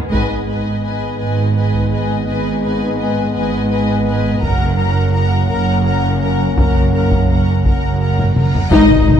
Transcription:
Already playing: D#3 G#3 B3 G#4
0.10 G#1 G#2 G#3 B3 B4 D#5 G#5, taiko
0.47 B4 D#5 G#5
0.83 B4 D#5 G#5
1.17 G#1 G#2 B4 D#5 G#5
1.55 B4 D#5 G#5
1.74 taiko
1.92 B4 D#5 G#5
2.26 G#1 G#2 B4 D#5 G#5
2.63 B4 D#5 G#5
2.97 B4 D#5 G#5
3.33 G#1 G#2 B4 D#5 G#5
3.69 B4 D#5 G#5
4.05 B4 D#5 G#5
4.40 F#1 F#2 A#3 C#4 A#4 F#5 A#5, taiko
4.76 A#4 F#5 A#5
5.12 A#4 F#5 A#5
5.49 F#1 F#2 A#4 F#5 A#5
5.84 A#4 F#5 A#5
6.20 A#4 F#5 A#5
6.56 F#1 F#2 A#4 F#5 A#5, taiko, reverse cymbal
6.94 A#4 F#5 A#5
7.11 taiko
7.29 A#4 F#5 A#5
7.65 F#1 F#2 A#4 F#5 A#5, taiko
8.00 A#4 F#5 A#5
8.19 taiko low-mid
8.36 A#4 F#5 A#5, taiko mid
8.55 taiko low
8.71 G#1 G#2 D#4 D#5, concert bass drum, taiko, crash, impact
8.90 G#2, taiko mid
9.07 G#1 G#2, taiko mid

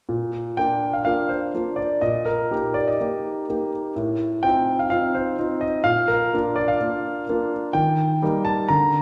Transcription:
0.09 A#2
0.57 A#3 D4 F4 G5
0.93 F5
1.05 A#3 D4 F4 F5
1.29 C5
1.54 A#3 D4 F4
1.76 D5
2.01 A#2 D#5
2.25 A#4
2.51 A#3 D#4 G4
2.74 D5
2.88 D#5
3.01 A#3 D#4 G4
3.49 A#3 D#4 G4
3.96 A2
4.43 C4 D#4 F4 G5
4.79 F5
4.90 C4 D#4 F4 F5
5.15 C5
5.39 C4 D#4 F4
5.61 D#5
5.84 A#2 F5
6.08 A#4
6.33 A#3 D4 F4
6.56 D5
6.68 F5
6.81 A#3 D4 F4
7.29 A#3 D4 F4
7.73 D#3 G5
8.22 G3 A#3 D#4
8.45 A5
8.69 D3 A#5

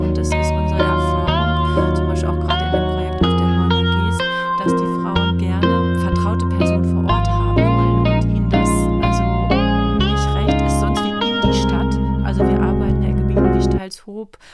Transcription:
Already playing: D#2 D#3 F#3 D#4 C#5
0.32 D#4
0.79 F#3 D#4 F4 C#5
1.27 D#2 F4
1.76 F#3 D#4 C#5
2.50 F#4
2.72 F#3 D#4 C#5
3.21 F2 F3 C4 G#4 A#4
3.71 A#4
4.20 C5
4.66 F3 C4 A#4
5.15 F2 A#4
5.63 F3 C4 A#4 C5
6.12 F2
6.60 F3 C4 D#4 F4
7.09 G#1 F4
7.56 A#1 A#2 G#3 C#4 F4 A#4
8.05 D#4
8.53 G#3 C#4 D#4 F4
9.03 A#1 F4
9.50 G#3 C#4 G#4 C5
9.99 C#2 G#4
10.47 G#3 C#4 D#4 F4
10.97 G#4
11.21 A#4
11.43 C2 C3 G#3 C4 A#4
12.40 G#3 C4 F#4
12.88 C2
13.36 G#3 C4 F4
13.44 F#4

